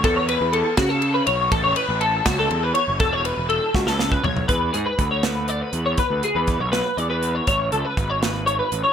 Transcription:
<<
  \new Staff \with { instrumentName = "Clean electric guitar" } { \time 6/8 \key e \mixolydian \tempo 4. = 81 a'16 cis''16 b'8 a'8 fis'16 a'8 b'16 cis''8 | a'16 cis''16 b'8 a'8 fis'16 a'8 b'16 cis''8 | a'16 cis''16 b'8 a'8 fis'16 a'8 b'16 cis''8 | b'8 gis'16 b'8 cis''16 b'8 d''16 b'8 cis''16 |
b'8 gis'16 b'8 cis''16 b'8 d''16 b'8 cis''16 | cis''8 a'16 b'8 cis''16 b'8 cis''16 b'8 cis''16 | }
  \new Staff \with { instrumentName = "Picked electric bass" } { \clef bass \time 6/8 \key e \mixolydian e,8. e,8 r16 cis4 b,,8 | a,,8 r16 a,,8. cis,8 e,8 r16 fis,,16 | e,,8. e,,8 r16 cis,4 b,,8 | e,8 gis,16 r16 d,4. e,8 |
r16 d,16 r16 e,8 b,,8 r16 e,4 | a,,8 cis,16 r16 gis,,4. a,,16 r16 | }
  \new DrumStaff \with { instrumentName = "Drums" } \drummode { \time 6/8 <bd cymr>8 cymr8 cymr8 <bd cymr sn>8 cymr8 cymr8 | <bd cymr>8 cymr8 cymr8 <bd cymr sn>8 cymr8 cymr8 | <bd cymr>8 cymr8 cymr8 <bd sn>16 sn16 sn16 bd16 tomfh16 tomfh16 | <hh bd>8 hh8 <hh bd>8 <hh sn>8 hh8 hh8 |
<hh bd>8 hh8 <hh bd>8 <hh sn>8 hh8 hh8 | <hh bd>8 hh8 <hh bd>8 <hh sn>8 hh8 hh8 | }
>>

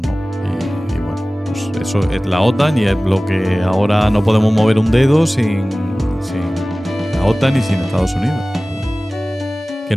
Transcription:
<<
  \new Staff \with { instrumentName = "Violin" } { \time 7/8 \key e \dorian \tempo 4 = 106 r2. r8 | r2. r8 | r2. r8 | r4. d''4 e''4 |
fis''4 e''4 d''4. | }
  \new Staff \with { instrumentName = "Analog synth pad" } { \time 7/8 \key e \dorian <b e' a' d''>2.~ <b e' a' d''>8 | <b e' a' d''>2.~ <b e' a' d''>8 | <b e' a' cis''>2.~ <b e' a' cis''>8 | <b e' a' d''>2.~ <b e' a' d''>8 |
r2. r8 | }
  \new Staff \with { instrumentName = "Grand piano" } { \time 7/8 \key e \dorian d'4 cis'8 d'4 cis'8 b8~ | b8 cis'8 d'8 e'8 e'8 a4 | e'4 cis'8 d'4 cis'8 b8~ | b8 cis'8 d'8 e'8 e'8 a4 |
r8 d'4 e'8 fis'8 d'8 cis'8 | }
  \new Staff \with { instrumentName = "Bass clarinet" } { \clef bass \time 7/8 \key e \dorian g,4. g,2 | g,8 g,4 g,2 | g,4 r8 g,2 | g,8 fis,4 g,2 |
g,4. g,4. r8 | }
  \new DrumStaff \with { instrumentName = "Drums" } \drummode { \time 7/8 <hh bd>8 hh8 <hh sn>8 <hh bd>8 hh8 hh8 hh8 | <hh bd>8 hh8 <hh sn>8 <hh bd>8 hh8 hh8 hh8 | <hh bd>8 <hh sn>8 <hh sn>8 <hh bd>8 hh8 hh8 hh8 | <hh bd>8 <hh sn>16 sn16 <hh sn>16 sn16 <hh sn>16 sn16 <hh bd sn>16 sn16 <hh sn>16 sn16 <hh sn>16 sn16 |
<hh bd>8 hh8 <hh sn>8 <hh bd>8 hh8 hh8 hh8 | }
>>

